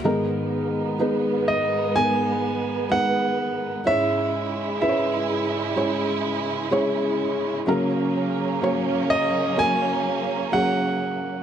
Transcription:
X:1
M:4/4
L:1/8
Q:1/4=63
K:G#m
V:1 name="Grand piano"
z3 d g2 f2 | e2 e4- e z | z3 d g2 f2 |]
V:2 name="Felt piano"
[G,B,DA]2 [G,B,DB]2 [G,B,DA]2 [G,B,DB]2 | [G,CEc]2 [G,CEBc]2 [G,CEc]2 [G,CEc]2 | [F,A,CA]2 [F,A,Cc]2 [F,A,CA]2 [F,A,CG]2 |]
V:3 name="Felt piano" clef=bass
[G,,D,]3 z4 z | G,,3 z4 z | C,3 z4 z |]
V:4 name="String section"
[G,B,]8 | [C,G,E]8 | [F,A,C]8 |]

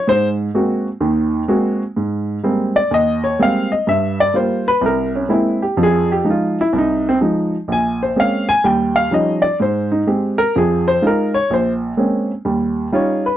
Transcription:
X:1
M:4/4
L:1/8
Q:"Swing" 1/4=126
K:Abmix
V:1 name="Grand piano"
c z6 z | [K:Ab] z3 =d e _d f e | _f =d c _c B _D =E G | A G F _F E C z2 |
a c f a g f e =d | c E z B A c B d | c z4 z d _c |]
V:2 name="Grand piano" clef=bass
A,,2 [A,B,CG] z [E,,E,]2 [A,B,CG] z | [K:Ab] A,,2 [G,A,B,C] z E,,2 [G,A,B,C] z | G,,2 [G,B,F] z C,,2 [A,B,C=E] z | [F,,F,]2 [F,A,E] z C,,2 [F,A,E] z |
B,,,2 [A,B,CD] z [E,,G,]2 [F,G,DE] z | A,,2 [A,CG] z [F,,F,]2 [A,EF] z | B,,,2 [A,B,CD] z [E,,G,]2 [G,DEF] z |]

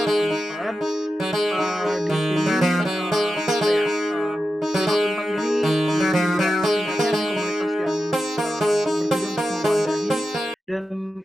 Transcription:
X:1
M:7/4
L:1/16
Q:1/4=119
K:none
V:1 name="Sitar"
z2 _E2 z2 E2 z4 E2 E2 z2 E2 z6 E2 | z2 _E2 z4 E2 z4 E2 z2 E2 z6 E2 | z2 _E2 z2 E2 z6 E2 z6 E2 z4 |]
V:2 name="Sitar" clef=bass
_A,6 z3 _G, A,4- A, z _E,3 G, F,3/2 A,/2 G,2 A,3 _B, | _A,6 z3 _G, A,4- A, z _E,3 G, F,2 G,2 A,3 _B, | _A,6 z2 C2 _B,2 A,2 z2 C2 B,2 A,2 z2 C2 B,3/2 z/2 |]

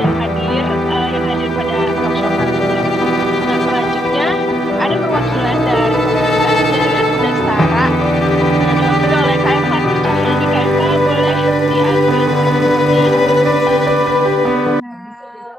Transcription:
X:1
M:12/8
L:1/16
Q:3/8=48
K:Edor
V:1 name="Violin"
G24 | A12 G12 | [K:Glyd] B24 |]
V:2 name="Grand piano"
E,, G, B, G B, B g B G B, G, B,, G, B,, B, G B, B g B G B, G, B,, | B,,, B, ^D A B ^d a d B A B, F,, E,, B, =D G B =d g d B G B, B,, | [K:Glyd] G,, B, D G B d g d B G B, D, B, D, D G B d g d B G B, D, |]
V:3 name="Cello" clef=bass
E,24 | ^D,12 =D,12 | [K:Glyd] D,24 |]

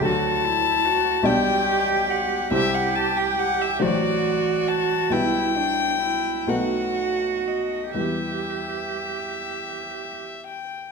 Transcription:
X:1
M:6/8
L:1/16
Q:3/8=46
K:Em
V:1 name="Violin"
a6 g4 f2 | e f a g f e d4 a2 | g6 f4 ^d2 | e8- e2 g2 |]
V:2 name="Cello"
F2 E2 F2 G6 | G6 F6 | E2 D2 E2 F6 | G8- G z3 |]
V:3 name="Grand piano"
[D,,F,DA]6 [B,,,G,Dd]6 | [C,,G,Ec]6 [A,,,F,Fc]6 | [B,,,G,EB]6 [B,,,A,^DB]6 | [E,,G,EB]12 |]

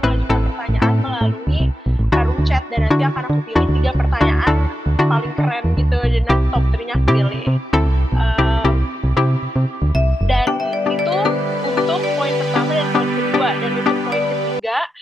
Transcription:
X:1
M:4/4
L:1/16
Q:1/4=115
K:G
V:1 name="Marimba"
z16 | z16 | z16 | z16 |
z12 e4 | g e d2 d c B3 B B2 d2 B2- | B2 z8 z2 d4 |]
V:2 name="Synth pluck"
[CEB] z [CEA]3 z [CEA]4- [CEA] z4 z | [DEF]4 z2 [DEF]3 z2 [DEF]3 z2 | [DEF] z [DEA]3 z [DEF]4- [DEF] z4 z | [CEG]4 z2 [CEG]3 z2 [CEA]3 z2 |
[CEG] z [CEG]3 z [CEG]4- [CEG] z4 z | [B,DG]2 z [B,DG]2 z [B,DG]3 z [B,DG]4 z2 | [B,DG]2 z [B,DG]2 z [B,DG]3 z [B,DG]4 z2 |]
V:3 name="Supersaw synth"
z16 | z16 | z16 | z16 |
z16 | [D,G,B,GB]16- | [D,G,B,GB]16 |]
V:4 name="FM bass" clef=bass
A,,,2 A,,,2 z A,,, A,,2 A,, A,, z D,, C,, z B,,, A,,, | D,,2 D,,2 z D,, D,2 D, D, z E,, D,,2 ^C,,2 | D,,2 D,,2 z D,, D,2 D, D, z E,, D,,2 B,,,2 | C,,2 C,,2 z C,, C,2 C, C, z D,, C,,2 B,,,2 |
C,,2 C,,2 z C,, C,2 C, C, z D,, C,,2 F,,,2 | z16 | z16 |]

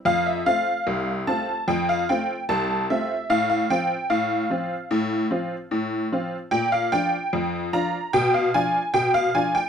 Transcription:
X:1
M:2/4
L:1/16
Q:1/4=74
K:F
V:1 name="Honky-tonk piano"
f e f4 a2 | g f g2 a2 e2 | f f g2 f4- | f6 z2 |
g f g4 b2 | g f _a2 g f a g |]
V:2 name="Honky-tonk piano"
F,,2 [A,CF]2 C,,2 [A,CF]2 | F,,2 [A,CF]2 C,,2 [A,CF]2 | A,,2 [F,CF]2 A,,2 [F,CF]2 | A,,2 [F,CF]2 A,,2 [F,CF]2 |
B,,2 [F,DF]2 F,,2 [F,DF]2 | =B,,2 [F,DF]2 B,,2 [F,DF]2 |]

